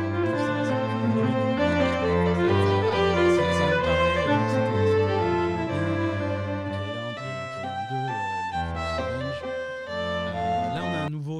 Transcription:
Already playing: cello G2, viola E4, violin G4 C5
0.13 viola F4
0.23 cello A2, viola E4, violin C5
0.35 viola D4
0.69 viola C4, violin A4
1.03 viola A#3
1.13 viola A3, violin C5
1.23 viola C4
1.57 cello F2, viola D4, violin D5
1.80 viola C4, violin D5
2.02 cello F2, viola A4, violin C5 D5
2.25 violin D5
2.36 viola F4
2.47 cello G2, viola G4, violin B4
2.71 violin B4
2.82 viola A4
2.92 cello F2, viola G4, violin B4 D5
3.15 viola F4, violin B4
3.37 cello F2, violin B4, viola D5
3.62 violin B4
3.72 viola B4
3.82 cello E2, viola C5, violin C5
4.05 violin C5
4.16 viola D5
4.27 cello A2, viola D4, violin A4 C5
4.51 viola C4
4.73 cello G2, viola A4, violin C5
4.97 violin D5
5.09 viola G4
5.21 cello F2, viola F4, violin E5
5.57 viola E4
5.69 cello G2, viola E4, violin C5 D5
6.19 viola D4, violin C5
6.67 cello G2, violin D5
7.17 cello C3, violin E5
7.63 viola C4, violin G4 G5
8.08 viola C4, violin G4 A5
8.53 cello E2, violin G5
8.76 violin E5
8.98 viola C4, violin G4 C5
9.20 violin D5
9.42 viola C4, violin G4 C5
9.88 cello F2, viola A3, violin A4 D5
10.34 viola A3, violin A4 F5
10.57 viola B3
10.79 cello F#2, viola C4, violin A4 D#5

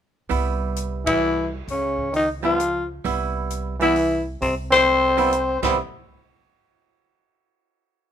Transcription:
0.29 upright bass C2, hollow-body jazz guitar G3 B3 E4, kick, open hi-hat
0.76 closed hi-hat
1.05 trombone E3, tenor saxophone E4, kick, ride
1.68 upright bass C#2, trombone C#3, tenor saxophone C#4, kick, open hi-hat
1.98 kick
2.13 trombone D#3, tenor saxophone D#4, open hi-hat
2.42 trombone F3, hollow-body jazz guitar G3 B3 F4, tenor saxophone F4
2.60 closed hi-hat
3.05 upright bass C2, hollow-body jazz guitar G3 B3 E4, kick, open hi-hat
3.50 closed hi-hat
3.79 trombone E3, hollow-body jazz guitar G3 B3 E4, tenor saxophone E4, open hi-hat
3.96 open hi-hat
4.41 upright bass C2, trombone C3, tenor saxophone C4, kick, open hi-hat
4.70 trombone C4, tenor saxophone C5, snare, ride
5.17 hollow-body jazz guitar G3 B3 E4, open hi-hat
5.33 closed hi-hat
5.61 upright bass C2, hollow-body jazz guitar G3 B3 E4, trombone C4, tenor saxophone C5, kick, snare, crash

